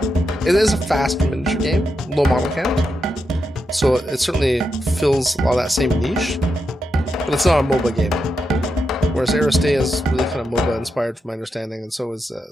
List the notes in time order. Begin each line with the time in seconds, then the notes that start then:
0.02 djembe slap, djembe tone, high conga, shekere
0.15 bombo low, cowbell, djembe tone, low conga, djembe bass, shekere
0.28 cowbell, djembe slap, shekere
0.41 djembe slap, djembe tone, shekere
0.54 cowbell, djembe tone
0.67 bombo rim, bombo low, djembe slap, high conga, djembe bass, low conga
0.81 bombo rim, cowbell, djembe slap, high conga, shekere
0.94 bombo rim, cowbell, djembe tone, shekere
1.07 djembe tone
1.20 bombo rim, bombo low, cowbell, djembe slap, djembe tone, low conga, djembe bass, shekere
1.46 bombo rim, cowbell, djembe tone, high conga, shekere
1.60 djembe slap, high conga, djembe tone, shekere
1.72 bombo low, cowbell, djembe tone, low conga, djembe bass, shekere
1.86 cowbell, shekere
1.99 djembe slap, shekere
2.12 cowbell, djembe tone
2.25 bombo rim, bombo low, djembe slap, high conga, low conga, djembe bass
2.32 djembe tone
2.38 bombo rim, cowbell, djembe slap, high conga, shekere
2.45 djembe slap
2.51 bombo rim, cowbell, shekere
2.65 djembe slap, djembe tone
2.71 djembe tone
2.77 bombo low, cowbell, djembe slap, high conga, low conga, djembe bass, shekere
2.84 djembe slap
2.91 bombo rim, djembe slap
3.03 bombo rim, cowbell, djembe slap, high conga, shekere
3.17 bombo rim, djembe slap, djembe tone, shekere
3.29 bombo low, cowbell, djembe slap, low conga, djembe bass, shekere
3.43 bombo rim, cowbell, high conga, shekere
3.56 djembe slap, high conga, shekere
3.69 cowbell, djembe tone
3.82 bombo rim, bombo low, djembe slap, high conga, low conga, shekere
3.95 cowbell, djembe slap, shekere
4.08 cowbell, high conga, shekere
4.21 djembe tone, shekere
4.34 bombo rim, bombo low, cowbell, djembe slap, low conga, djembe bass, shekere
4.60 bombo rim, cowbell, high conga, shekere
4.73 djembe slap, high conga, djembe tone, shekere
4.86 bombo low, cowbell, low conga, djembe bass, shekere
5.00 cowbell, shekere
5.13 djembe slap, shekere
5.26 cowbell, djembe tone
5.39 bombo rim, bombo low, djembe slap, high conga, low conga, djembe bass
5.52 bombo rim, cowbell, djembe slap, high conga, shekere
5.65 bombo rim, cowbell, shekere
5.77 djembe tone
5.90 bombo rim, bombo low, cowbell, djembe slap, djembe tone, djembe bass, low conga, shekere
6.04 djembe slap
6.16 bombo rim, cowbell, high conga, djembe tone, shekere
6.29 djembe slap, high conga, djembe tone, shekere
6.42 bombo low, cowbell, djembe slap, low conga, djembe bass, shekere
6.55 cowbell, shekere
6.68 djembe slap, shekere
6.82 cowbell, djembe tone
6.94 bombo rim, bombo low, djembe slap, high conga, low conga, djembe bass
7.07 bombo rim, cowbell, djembe slap, high conga, shekere
7.14 djembe slap
7.20 bombo rim, cowbell, djembe slap, shekere
7.33 djembe slap, djembe tone
7.39 djembe slap
7.46 bombo rim, bombo low, cowbell, djembe slap, low conga, djembe bass, shekere
7.53 djembe slap
7.59 djembe slap
7.72 bombo rim, cowbell, djembe slap, high conga, shekere
7.79 djembe slap
7.85 djembe slap, high conga, djembe tone, shekere
7.98 bombo low, cowbell, low conga, djembe bass, shekere
8.11 cowbell, djembe slap, shekere
8.24 djembe slap, djembe tone, shekere
8.38 cowbell, djembe slap, djembe tone
8.50 bombo rim, bombo low, djembe slap, high conga, djembe tone, low conga, djembe bass
8.63 bombo rim, cowbell, djembe slap, high conga, shekere
8.76 bombo rim, cowbell, djembe bass, shekere
8.89 djembe slap, djembe tone
9.02 bombo low, cowbell, djembe slap, djembe tone, low conga, djembe bass, shekere
9.15 djembe slap, high conga, shekere
9.28 bombo rim, cowbell, djembe tone, high conga, shekere
9.41 bombo rim, djembe slap, djembe tone, shekere
9.54 bombo rim, bombo low, cowbell, djembe tone, djembe bass, low conga
9.67 bombo rim, cowbell, high conga, shekere
9.80 bombo rim, djembe slap, djembe tone, shekere
9.93 bombo rim, cowbell, djembe tone, djembe bass, shekere
10.06 bombo rim, bombo low, high conga, low conga, djembe bass, shekere
10.19 cowbell, djembe slap, djembe bass, shekere
10.32 cowbell, djembe slap
10.45 djembe slap, high conga
10.57 bombo low, cowbell, djembe slap, djembe bass, low conga, shekere